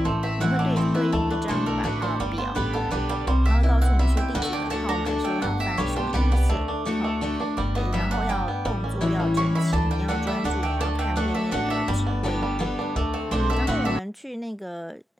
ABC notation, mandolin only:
X:1
M:3/4
L:1/8
Q:1/4=167
K:Dmix
V:1 name="Mandolin"
c e f d c B | A B c _B =B c | d c B A B d | c e z f e g |
f g a _b a g | f e ^c =c B d- | d4 z2 | d _e =e f g2- |
g z3 ^c' b | a g f e f g | a g f e f e | d3 z3 |
z A c e f e |]